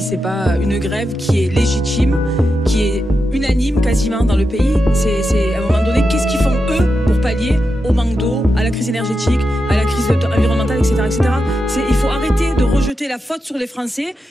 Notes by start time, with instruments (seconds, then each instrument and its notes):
Already playing: tine electric piano B2 A3 D#4 D#5
0.45 log drum bass C#2, tine electric piano C#3 C#4 F4 B4
0.90 log drum bass E2
1.29 log drum bass F2
1.55 log drum bass C#2, tine electric piano C#3 C#4 F4 B4
2.00 log drum bass B1
2.10 tine electric piano D#3 C#4 G4 B4
2.39 log drum bass D#2
2.65 log drum bass G#1, tine electric piano G#3 D#4 F#4 A4
2.74 tine electric piano B4
3.10 log drum bass F#1
3.49 log drum bass G#1
3.76 log drum bass G#1, tine electric piano G#3 D#4 F#4 C#5
3.93 log drum bass F#1
4.20 log drum bass G#1
4.32 log drum bass B1
4.59 log drum bass G#1, alto saxophone C#5
4.75 log drum bass G#1
4.86 log drum bass F#1, tine electric piano F#3 E4 G#4 A4
5.30 log drum bass A1
5.69 log drum bass C#2, alto saxophone E5
5.96 log drum bass A1, tine electric piano F#3 E4 G#4 A4
6.40 log drum bass F#1
6.53 alto saxophone C#5
6.78 log drum bass B1, tine electric piano B2 A3 D#4 C#5, alto saxophone B4
7.07 log drum bass B1, alto saxophone B4
7.50 log drum bass A1
7.90 log drum bass B1
8.16 tine electric piano B2 A3 D#4 G#4
8.45 log drum bass B1
9.01 alto saxophone G#4
9.26 log drum bass C#2, tine electric piano C#3 C#4 F4 B4
9.71 log drum bass C#2
10.10 log drum bass F2, alto saxophone C#5
10.36 log drum bass C#2, tine electric piano C#3 C#4 F4 C#5
10.66 alto saxophone A4
10.81 log drum bass B1
10.91 tine electric piano D#3 C#4 G4 B4
11.20 log drum bass D#2, alto saxophone G4
11.37 alto saxophone G#4
11.46 log drum bass G#1, tine electric piano G#3 D#4 F#4 B4
11.91 log drum bass F#1
12.30 log drum bass G#1
12.56 log drum bass G#1, tine electric piano G#3 D#4 F#4 C#5
12.73 log drum bass F#1